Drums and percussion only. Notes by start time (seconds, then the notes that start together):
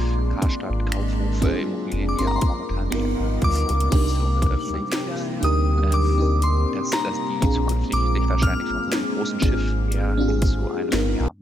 0.42 kick, closed hi-hat
0.92 finger snap, closed hi-hat
1.42 kick, closed hi-hat
1.92 closed hi-hat
2.19 closed hi-hat
2.41 kick, closed hi-hat
2.92 finger snap, closed hi-hat
3.42 kick, closed hi-hat
3.55 closed hi-hat
3.69 closed hi-hat
3.80 closed hi-hat
3.92 kick, closed hi-hat, crash
4.42 kick, closed hi-hat
4.92 snare, closed hi-hat
5.43 closed hi-hat
5.92 closed hi-hat
6.42 closed hi-hat
6.92 snare, closed hi-hat
7.42 kick, closed hi-hat
7.69 closed hi-hat
7.92 closed hi-hat
8.42 kick, closed hi-hat
8.92 snare, closed hi-hat
9.42 kick, closed hi-hat
9.92 closed hi-hat
10.42 kick, closed hi-hat
10.92 snare, closed hi-hat